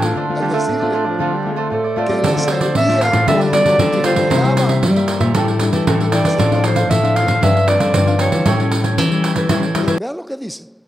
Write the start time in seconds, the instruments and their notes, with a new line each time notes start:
Already playing: nylon-string guitar A2 E3, clarinet D4
0.01 nylon-string guitar A3 C4 F4, cavaquinho A4 C#5 G5, pandeiro
0.15 nylon-string guitar D3, cavaquinho F4 A4 C5 D5
0.30 nylon-string guitar A3 C4 F4
0.41 tenor saxophone G3, cavaquinho F4 A4 C5 D5
0.53 tenor saxophone A3, cavaquinho F4 A4 C5 D5
0.68 nylon-string guitar A2
0.80 nylon-string guitar A3 C4 F4, cavaquinho A4 C5 D5
0.93 cavaquinho F4 A4 C5 D5
1.04 tenor saxophone F3, cavaquinho A4 C5 D5
1.19 nylon-string guitar D3 A3 C4 F4, cavaquinho F4 A4 C5 D5
1.34 tenor saxophone G3
1.45 nylon-string guitar A3 C4 F4
1.52 tenor saxophone G#3
1.56 tenor saxophone A3, cavaquinho F4 A4 C5 D5
1.70 nylon-string guitar A2, cavaquinho F4 A4 C5 D5, clarinet A4
1.84 cavaquinho A4 C5 D5
1.96 nylon-string guitar A3 C4 F4, cavaquinho F4 A4 C5 D5, clarinet D5
2.09 nylon-string guitar A3 C4 F4, cavaquinho A4 C5 D5
2.23 nylon-string guitar D3, cavaquinho F4 A4 C5 D5, pandeiro
2.36 nylon-string guitar A3 C4 F4, cavaquinho A4 C5 D5, pandeiro
2.48 clarinet C5, muted cavaquinho stroke, pandeiro
2.61 cavaquinho A4 C5 D5, pandeiro
2.75 nylon-string guitar A2, clarinet E5, pandeiro
2.89 nylon-string guitar A3 C4 F4, cavaquinho A4 C5 D5, pandeiro
3.00 cavaquinho F4 A4 C5 D5, clarinet F5, pandeiro
3.12 nylon-string guitar A2, cavaquinho A4 C5 D5, pandeiro
3.26 nylon-string guitar D3 G3 B3 F4, cavaquinho F4 G4 B4 D5, clarinet E5, pandeiro
3.40 cavaquinho G4 B4 D5, pandeiro
3.52 nylon-string guitar G3 B3 F4, clarinet D5, muted cavaquinho stroke, pandeiro
3.64 nylon-string guitar D3, cavaquinho G4 B4 D5, pandeiro
3.78 nylon-string guitar D3, cavaquinho F4 G4 B4 D5, pandeiro
3.92 nylon-string guitar G3 B3 F4, cavaquinho G4 B4 D5, pandeiro
4.04 nylon-string guitar G3 B3 F4, cavaquinho F4 G4 B4 D5, clarinet C5, pandeiro
4.16 nylon-string guitar D3, pandeiro
4.30 nylon-string guitar C3 G3 A#3 E4, cavaquinho E4 A#4 C5 E5, pandeiro
4.44 nylon-string guitar G3 A#3 E4, cavaquinho A#4 C5 E5, pandeiro
4.56 muted cavaquinho stroke, pandeiro
4.69 cavaquinho A#4 C5 E5, pandeiro
4.83 nylon-string guitar G2 G3, pandeiro
4.96 nylon-string guitar G3 A#3 E4, cavaquinho A#4 C5 E5, pandeiro
5.08 cavaquinho E4 A#4 C5 E5, pandeiro
5.20 nylon-string guitar A#2, cavaquinho A#4 C5 E5, pandeiro
5.35 nylon-string guitar A2 G3 D4 E4, cavaquinho D4 A4 D5 G5, pandeiro
5.48 cavaquinho A4 D5 G5, pandeiro
5.59 nylon-string guitar G3 D4 E4, muted cavaquinho stroke, pandeiro
5.73 nylon-string guitar E3, cavaquinho A4 D5 G5, pandeiro
5.87 nylon-string guitar A2 E3, cavaquinho D4 A4 D5 G5, clarinet A4, pandeiro
6.00 nylon-string guitar G3 D4 E4, cavaquinho A4 D5 G5, pandeiro
6.12 nylon-string guitar G3 D4 E4, cavaquinho D4 A4 D5 G5, clarinet D5, pandeiro
6.25 nylon-string guitar E3, pandeiro
6.38 nylon-string guitar A2 F3 C4 D4, cavaquinho D4 A4 C5 F5, pandeiro
6.51 nylon-string guitar F3 C4 D4, cavaquinho A4 C5 F5, pandeiro
6.64 clarinet C5, muted cavaquinho stroke, pandeiro
6.76 cavaquinho A4 C5 F5, pandeiro
6.89 nylon-string guitar A2, clarinet E5, pandeiro
7.02 nylon-string guitar F3 C4 D4, cavaquinho A4 C5 F5, pandeiro
7.15 cavaquinho D4 A4 C5 F5, clarinet F5, pandeiro
7.27 nylon-string guitar A2, cavaquinho A4 C5 F5, pandeiro
7.41 nylon-string guitar G2 F3 C4 D4, cavaquinho D4 G4 C5 F5, clarinet E5, pandeiro
7.54 cavaquinho G4 C5 F5, pandeiro
7.67 nylon-string guitar F3 C4 D4, clarinet D5, muted cavaquinho stroke, pandeiro
7.79 nylon-string guitar D3, cavaquinho G4 C5 F5, pandeiro
7.93 nylon-string guitar G2 D3, cavaquinho D4 G4 C5, pandeiro
8.06 nylon-string guitar F3 C4 D4, cavaquinho G4 C5 F5, pandeiro
8.18 nylon-string guitar F3 C4 D4, cavaquinho D4 G4 C5 F5, clarinet C#5, pandeiro
8.32 nylon-string guitar E3, pandeiro
8.45 nylon-string guitar A2 G3 C#4 E4, cavaquinho E4 A4 C#5 G5, pandeiro
8.60 nylon-string guitar G3 C#4 E4, cavaquinho A4 C#5 G5, pandeiro
8.71 muted cavaquinho stroke, pandeiro
8.84 cavaquinho A4 C#5 G5, pandeiro
8.98 nylon-string guitar E3, pandeiro
9.10 nylon-string guitar G3 C#4 E4, cavaquinho A4 C#5 G5, pandeiro
9.23 cavaquinho E4 A4 C#5 G5, pandeiro
9.36 nylon-string guitar E3, cavaquinho A4 C#5 G5, pandeiro
9.49 nylon-string guitar A2 E3 G3 C#4 E4, cavaquinho E4 A4 C#5 G5, pandeiro
9.63 cavaquinho A4 C#5 G5, pandeiro
9.75 nylon-string guitar G3 C#4 E4, muted cavaquinho stroke, pandeiro
9.88 nylon-string guitar E3, cavaquinho A4 C#5 G5, pandeiro